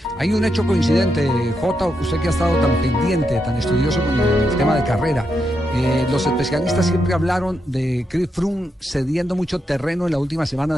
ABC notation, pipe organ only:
X:1
M:3/4
L:1/16
Q:1/4=109
K:F#
V:1 name="Pipe organ"
z6 A, z2 A, z2 | z6 A, z2 A, z2 | z2 F, z3 G, z E, G, z2 | z2 A, z3 B, z F, B, z2 |
E,2 z8 z2 |]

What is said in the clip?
Hay un hecho coincidente, Jota, usted que ha estado tan pendiente, tan estudioso con el tema de carrera. Eh, los especialistas siempre hablaron de Chris Froome cediendo mucho terreno en la última semana